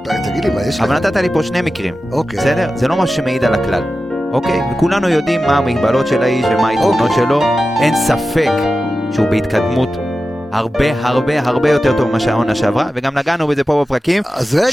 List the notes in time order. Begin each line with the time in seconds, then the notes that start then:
Already playing: F5
0.10 C#2 F3 C#4 A#4 F#5
0.26 F5
0.44 D#2 F#3 C4 F#4 D#5
0.82 F2 D#3 A3 F4 C5
1.20 A#2 A#3 F4 C5
1.60 F2 A#4
1.70 C5
1.76 A#4
2.03 A#1
2.37 A#1 A#4 C#5 F#5
2.54 A#4 C#5 F5
2.75 F3 A#3 C#4
2.92 C#5
3.09 D#5
3.26 C5
3.42 C#2 F4 A#4 C#5
3.58 A#4
3.76 F3 A#3 C#4 C5
4.10 C#4 F4 A#4
4.43 C#2 C#5 F5 A#5
4.59 C#5 F5 G#5
4.79 F3 G#3 C#4
5.11 F#5
5.27 D#5
5.43 F2 G#4 C#5 F5
5.76 F3 G#3 C#4 D#5
5.93 C5
6.10 F4 G#4 C#5
6.42 A2 A4 C5 F5
6.59 A5
6.77 F3 D#4 G5
6.93 A5
7.10 F5 A5 C6
7.41 A#2 D5 F5 A#5
7.58 G5
7.76 F3 A#3 D4 A5
7.93 G5
8.10 A#4 D5 F5
8.46 G#2 A#4 D5 G5
8.63 A#4 D5 F5
8.82 F3 A#3 D4
9.18 G2 G3 A#3 D#4 G4 A#4 D#5
9.56 F2 F4 A4 D5
9.97 A3 C4 F4 A4 C5
10.74 A#2 A#4 D5
11.12 A#3 D4 F4 A4 C5
11.50 A#3 D4 F4 A#4
11.68 A#4 D5
11.84 A2 A4 C5
12.20 C4 D#4 F4 C5 F5
12.58 C4 D#4 F4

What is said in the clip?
תגיד לי, מה יש לך? אבל נתת לי פה שני מקרים, אוקיי. בסדר? זה לא משהו שמעיד על הכלל, אוקיי? וכולנו יודעים מה המגבלות של האיש ומה היתרונות אוקיי. שלו. אין ספק שהוא בהתקדמות הרבה הרבה הרבה יותר טוב ממה שהעונה שעברה, וגם נגענו בזה פה בפרקים, אז רגע,